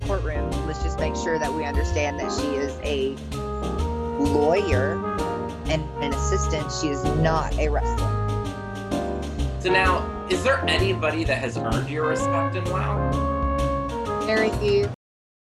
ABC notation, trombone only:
X:1
M:4/4
L:1/8
Q:"Swing" 1/4=128
K:Fphr
V:1 name="Trombone" clef=bass
z2 =G,2 B,3 F,- | F, A, C z3 A,2 | B,3 =G,2 A, B, z | z B, A,2 ^F,3 z |
z B, A,2 =G,3 z | z B, A,2 F,3 z | z3 C D F, A, C | D3 B, A, z3 |]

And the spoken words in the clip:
courtroom. Let's just make sure that we understand that she is a lawyer and an assistant. She is not a wrestler. So now, is there anybody that has earned your respect in WoW? Very few.